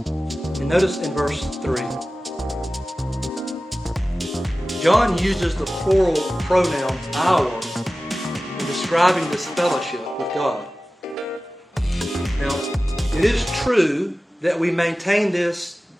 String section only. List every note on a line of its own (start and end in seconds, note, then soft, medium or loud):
0.06 3.92 D#4 medium
0.06 1.99 C#5 medium
0.06 1.99 G5 medium
2.01 3.94 C5 medium
2.01 3.94 A#5 medium
3.96 5.65 F4 medium
3.96 5.65 D#5 medium
5.67 7.84 G#4 medium
5.67 7.84 C#5 medium
5.67 7.84 A#5 medium
7.87 9.80 G4 medium
7.87 9.80 D#5 medium
7.87 9.80 C#6 medium
11.77 13.46 G#3 medium
11.77 13.46 F5 medium
11.77 13.46 D#6 medium
13.47 13.68 A#4 medium
13.47 13.68 G#5 medium
13.47 13.68 C#6 medium